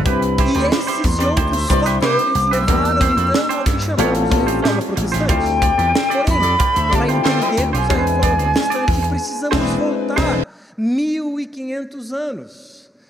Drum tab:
CC |----------------|----------------|----------------|----------x---x-|
HH |xxxx-xxxxxxx-xxx|xxxx-xxxxxxx-xxx|xxxx-xxxxxxx-xxx|xxxx-xox--------|
SD |----o------oo---|----o-o-----o--o|----o-------o---|----o-----o---o-|
BD |o-o---o-o-o-----|o-o---o---o-----|o-o---o-o-o-----|o-o---o---o---o-|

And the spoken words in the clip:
E esses e outros fatores levaram então ao que chamamos de reforma protestante. Porém, para entendermos a reforma protestante, precisamos voltar 1500 anos,